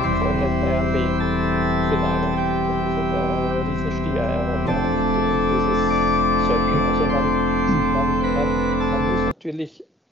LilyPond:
<<
  \new Staff \with { instrumentName = "Pipe organ" } { \time 4/4 \key c \major \tempo 4 = 52 c''4 a'4 g'4 r4 | a'4 d''4 c''4 b'8 a'8 | }
  \new Staff \with { instrumentName = "Pipe organ" } { \clef bass \time 4/4 \key c \major <e,, e, g c' e'>1 | <f,, f, a c' d'>1 | }
>>